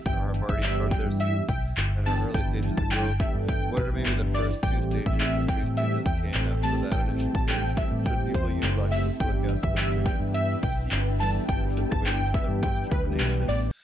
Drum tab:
HH |x-x-x-x-x-x-x-o-|x-x-x-x-x-x-x-o-|x-x-x-x-x-x-x-o-|x-x-x-x-x-x-x-o-|
CP |----x-------x---|----x-------x---|----x-------x---|----x-------x---|
BD |o--o--o---o-----|o--o--o-o-o-----|o--o--o---o-----|o--o--o-o-o-----|

HH |x-x-x-x-x-x-x-o-|x-x-x-x-x-x-x-o-|
CP |----x-------x---|----x-------x---|
BD |o--o--o---o-----|o--o--o-o-o-----|